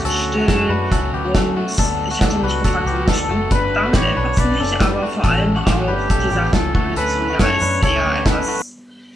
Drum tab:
HH |x-x-x-x-|x-x-x-x-|x-x-x-x-|x-x-x-x-|
SD |--o---o-|--o---o-|--o---o-|--o---o-|
BD |--o-o-o-|o-o-o-o-|o-o-o-o-|o-o-o-oo|

HH |x-x-x-x-|
SD |--o---o-|
BD |--o-o-o-|